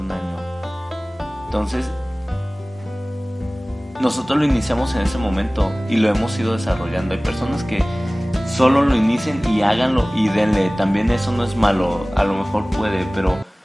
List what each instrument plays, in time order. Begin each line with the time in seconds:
Already playing: steel-string acoustic guitar F4
0.10 upright bass F2, steel-string acoustic guitar F3 A4, five-string banjo C4
0.37 five-string banjo C4, steel-string acoustic guitar C5
0.63 five-string banjo D4, steel-string acoustic guitar F4 C5
0.91 five-string banjo E4
1.20 upright bass C2, steel-string acoustic guitar C3, five-string banjo D4
1.48 upright bass C2, steel-string acoustic guitar A4
1.73 steel-string acoustic guitar E3, five-string banjo C4
2.03 steel-string acoustic guitar F3
2.28 steel-string acoustic guitar G2 F4, upright bass G2, five-string banjo B3
2.59 steel-string acoustic guitar G4
2.86 steel-string acoustic guitar B3 B4
3.40 upright bass D2, steel-string acoustic guitar G2
3.68 upright bass D2, steel-string acoustic guitar F4
3.95 cello F2, steel-string acoustic guitar A2, five-string banjo D4
4.23 steel-string acoustic guitar B2
4.49 upright bass C2, cello G2, steel-string acoustic guitar C3 C4, five-string banjo E4, tonewheel organ E4 C5 G5, kick, snare
4.64 snare
4.78 cello F2, five-string banjo D4, steel-string acoustic guitar G4, snare
4.92 snare
5.05 cello E2, five-string banjo C4, steel-string acoustic guitar E4, kick, snare
5.32 steel-string acoustic guitar C4, snare
5.60 upright bass G2, cello G2, steel-string acoustic guitar C4, five-string banjo E4, kick, snare
5.87 steel-string acoustic guitar G2, snare
6.14 cello G2, steel-string acoustic guitar B2, five-string banjo E4, kick, snare
6.41 steel-string acoustic guitar C3, snare
6.68 upright bass D2, cello A#2, steel-string acoustic guitar D3, tonewheel organ F3 D5 A#5, five-string banjo F4, kick, snare
6.97 steel-string acoustic guitar D4, snare
7.24 cello A#2, steel-string acoustic guitar A#3, five-string banjo G4, kick, snare
7.38 snare
7.51 steel-string acoustic guitar F3, snare
7.79 upright bass F2, cello A#2, steel-string acoustic guitar D4, five-string banjo F4, kick, snare
8.05 steel-string acoustic guitar D3, snare
8.20 snare
8.34 cello A#2, steel-string acoustic guitar D4, five-string banjo E4, kick, snare
8.48 snare
8.61 steel-string acoustic guitar A#3, snare
8.75 snare
8.87 upright bass D2, cello F2, steel-string acoustic guitar D3, five-string banjo D4, tonewheel organ A5, kick, snare
9.02 snare
9.16 cello G2, steel-string acoustic guitar F3, five-string banjo E4, snare
9.30 snare
9.43 cello A2, steel-string acoustic guitar F3, five-string banjo F4, kick, snare
9.57 snare
9.70 steel-string acoustic guitar F3, snare
9.84 snare
9.97 upright bass A1, cello F2, five-string banjo D4, steel-string acoustic guitar D5, kick, snare
10.25 cello F2, steel-string acoustic guitar D3, five-string banjo D4, snare
10.39 snare
10.52 cello F2, steel-string acoustic guitar E3, five-string banjo D4, kick, snare
10.79 steel-string acoustic guitar F3, snare
11.07 upright bass G1, steel-string acoustic guitar G2, cello G2, five-string banjo C4, tonewheel organ G4 B5, kick, snare
11.21 snare
11.35 steel-string acoustic guitar G4, snare
11.49 snare
11.62 cello D2, five-string banjo B3, steel-string acoustic guitar D4, kick, snare
11.89 steel-string acoustic guitar B3, snare
12.04 snare
12.17 upright bass D2, cello G2, five-string banjo D4, steel-string acoustic guitar B4, kick, snare
12.44 steel-string acoustic guitar G2, snare
12.72 cello G2, five-string banjo D4, steel-string acoustic guitar G4, kick, snare
12.99 steel-string acoustic guitar D4, snare
13.13 snare
13.26 upright bass C2, cello G2, steel-string acoustic guitar C3, five-string banjo E4, tonewheel organ E5 C6, kick, snare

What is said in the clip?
un año. Entonces, nosotros lo iniciamos en ese momento y lo hemos ido desarrollando. Hay personas que solo lo inicien y háganlo y denle. También eso no es malo, a lo mejor puede, pero